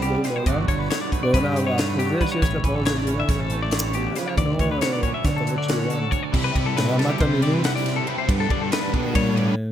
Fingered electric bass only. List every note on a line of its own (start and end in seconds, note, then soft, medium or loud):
0.00 0.16 C2 medium
0.46 0.66 G1 loud
0.68 0.88 G1 medium
1.34 2.12 G2 medium
2.42 2.61 A1 medium
2.63 3.22 A1 medium
3.29 4.07 A1 medium
4.37 4.57 D2 loud
4.59 4.79 D2 medium
5.24 6.03 D3 medium
6.33 6.53 C3 medium
6.55 7.14 C3 medium
7.21 7.99 C3 medium
8.29 8.48 G2 loud
8.50 8.70 G2 medium
9.15 9.56 G3 medium